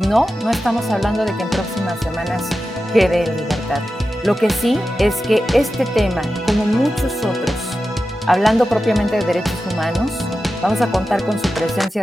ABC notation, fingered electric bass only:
X:1
M:4/4
L:1/8
Q:1/4=121
K:Alyd
V:1 name="Fingered electric bass" clef=bass
A,,, A,, A,,, A,, A,,, A,, A,,, A,, | A,,, A,, A,,, A,, A,,, A,, A,,, A,, | B,,, B,, B,,, B,, B,,, B,, B,,, B,, | B,,, B,, B,,, B,, B,,, B,, B,,, B,, |
A,,, A,, A,,, A,, A,,, A,, A,,, A,, | A,,, A,, A,,, A,, A,,, A,, A,,, A,, |]